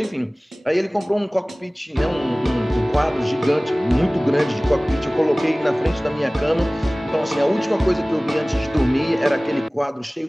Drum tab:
HH |x-x-x-x-|x-x-x-x-|x-x-x-x-|x-x-x-x-|
SD |--------|--r---r-|--r---r-|--r---r-|
BD |--------|o-ooo---|o--oo---|o-ooo---|

HH |x-x-x-x-|
SD |--r---r-|
BD |o--oo---|